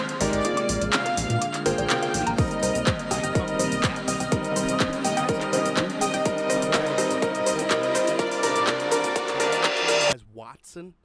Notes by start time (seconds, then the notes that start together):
Already playing: D#3 G#3 C4 D#4 G4 C5 F6, riser
0.09 closed hi-hat
0.20 G#1 G#3 D#4 G4 A#4 D5 G#5, open hi-hat
0.33 G#1, closed hi-hat
0.45 D3 A#3 F4 G#4 D5, closed hi-hat
0.57 D6, closed hi-hat
0.69 A#1, open hi-hat
0.81 A#1 D5, closed hi-hat
0.93 F5, clap, closed hi-hat
1.06 A#4, closed hi-hat
1.17 A#1 G#5, open hi-hat
1.30 A#2, closed hi-hat
1.41 D6, closed hi-hat
1.54 clap, closed hi-hat
1.66 G#1 A#3 F4 G#4 A#4 C5 G5, open hi-hat
1.78 A#1 D5, closed hi-hat
1.90 clap, closed hi-hat
2.02 F5, closed hi-hat
2.14 A#1, open hi-hat
2.27 A#1 A#5, closed hi-hat
2.38 D#3 G3 C4 D#4 G4 A#4 D#5, kick, closed hi-hat, shaker
2.51 closed hi-hat, shaker
2.63 C2 C5, open hi-hat, shaker
2.75 C2, closed hi-hat, shaker
2.87 C5, kick, clap, closed hi-hat, shaker
2.99 closed hi-hat, shaker
3.11 C2 D#5 G5, cross-stick, open hi-hat, shaker
3.23 G1 G5, closed hi-hat, shaker
3.35 G3 C4 D#4 A#4 D#5, kick, closed hi-hat, shaker
3.48 closed hi-hat, shaker
3.59 A#1 C5, open hi-hat, shaker
3.72 C2, closed hi-hat, shaker
3.83 C5, kick, clap, closed hi-hat, shaker
3.96 closed hi-hat, shaker
4.08 C2 D#5 G5, open hi-hat, shaker
4.20 C2 G5, closed hi-hat, shaker
4.32 G3 C4 D#4 A#4 D#5, kick, closed hi-hat, shaker
4.44 closed hi-hat, shaker
4.56 C2 C5, open hi-hat, shaker
4.69 C2, closed hi-hat, shaker
4.80 C5, kick, clap, closed hi-hat, shaker
4.93 closed hi-hat, shaker
5.04 C2 D#5 G5, open hi-hat, shaker
5.17 G1 G5, closed hi-hat, shaker
5.29 G3 C4 D#4 A#4 D#5, kick, closed hi-hat, shaker
5.41 clap, closed hi-hat, shaker
5.53 A#1 C5, open hi-hat, shaker
5.66 C2, closed hi-hat, shaker
5.77 C5, kick, clap, closed hi-hat, shaker
5.90 closed hi-hat, shaker
6.01 C2 D#5 G5, open hi-hat, shaker
6.14 C2 G5, closed hi-hat, shaker
6.25 G3 C4 D#4 A#4 D#5, kick, closed hi-hat, shaker
6.38 closed hi-hat, shaker
6.50 G#1 C5, open hi-hat, shaker
6.62 G#1, closed hi-hat, shaker
6.74 G3 C4 D#4 A#4 D#5, kick, clap, closed hi-hat, shaker
6.86 closed hi-hat, shaker
6.98 G#1 C5, cross-stick, open hi-hat, shaker
7.11 G#2, closed hi-hat, shaker
7.22 G3 C4 D#4 A#4 D#5, kick, closed hi-hat, shaker
7.35 closed hi-hat, shaker
7.46 D#1 C5, open hi-hat, shaker
7.59 G#1, closed hi-hat, shaker
7.70 G3 C4 D#4 A#4 D#5, kick, clap, closed hi-hat, shaker
7.83 closed hi-hat, shaker
7.95 G#1 C5, open hi-hat, shaker
8.07 G#1, closed hi-hat, shaker
8.19 D3 G3 A#3 C4 D4 F4 A#4 D5, kick, closed hi-hat, shaker
8.31 open hi-hat, shaker
8.43 A#1 G3 C4 D4 A#4 D5, open hi-hat, shaker
8.56 A#1, closed hi-hat, shaker
8.67 G3 C4 D4 A#4 D5, kick, clap, closed hi-hat, shaker
8.80 closed hi-hat, shaker
8.91 A#1 G3 C4 D4 A#4 D5, open hi-hat, shaker
9.04 A#2, closed hi-hat, shaker
9.16 G3 C4 D4 A#4 D5, kick, closed hi-hat, reverse cymbal, shaker
9.28 clap, closed hi-hat, shaker
9.40 G#1 G3 C4 D4 A#4 D5, open hi-hat, shaker
9.52 A#1, closed hi-hat, shaker
9.64 G3 C4 D4 A#4 D5, kick, clap, closed hi-hat, shaker
9.77 closed hi-hat, shaker
9.88 A#2 G3 C4 D4 A#4 D5, open hi-hat, shaker
10.01 A#1, closed hi-hat, shaker